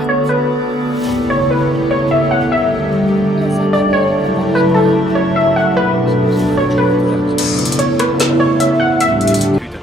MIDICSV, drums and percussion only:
0, 0, Header, 1, 2, 480
1, 0, Start_track
1, 0, Tempo, 405405
1, 1062, Time_signature, 4, 2, 24, 8
1, 11344, End_track
2, 0, Start_track
2, 0, Title_t, "Drums"
2, 8742, Note_on_c, 9, 42, 70
2, 8742, Note_on_c, 9, 49, 99
2, 8860, Note_off_c, 9, 42, 0
2, 8860, Note_off_c, 9, 49, 0
2, 8982, Note_on_c, 9, 42, 41
2, 9063, Note_off_c, 9, 42, 0
2, 9063, Note_on_c, 9, 42, 57
2, 9143, Note_off_c, 9, 42, 0
2, 9143, Note_on_c, 9, 42, 70
2, 9223, Note_off_c, 9, 42, 0
2, 9223, Note_on_c, 9, 42, 68
2, 9342, Note_off_c, 9, 42, 0
2, 9465, Note_on_c, 9, 42, 72
2, 9471, Note_on_c, 9, 37, 106
2, 9584, Note_off_c, 9, 42, 0
2, 9589, Note_off_c, 9, 37, 0
2, 9705, Note_on_c, 9, 42, 77
2, 9714, Note_on_c, 9, 38, 115
2, 9823, Note_off_c, 9, 42, 0
2, 9833, Note_off_c, 9, 38, 0
2, 10184, Note_on_c, 9, 42, 72
2, 10303, Note_off_c, 9, 42, 0
2, 10662, Note_on_c, 9, 42, 68
2, 10780, Note_off_c, 9, 42, 0
2, 10903, Note_on_c, 9, 42, 43
2, 10981, Note_off_c, 9, 42, 0
2, 10981, Note_on_c, 9, 42, 58
2, 11061, Note_off_c, 9, 42, 0
2, 11061, Note_on_c, 9, 42, 70
2, 11142, Note_off_c, 9, 42, 0
2, 11142, Note_on_c, 9, 42, 68
2, 11260, Note_off_c, 9, 42, 0
2, 11344, End_track
0, 0, End_of_file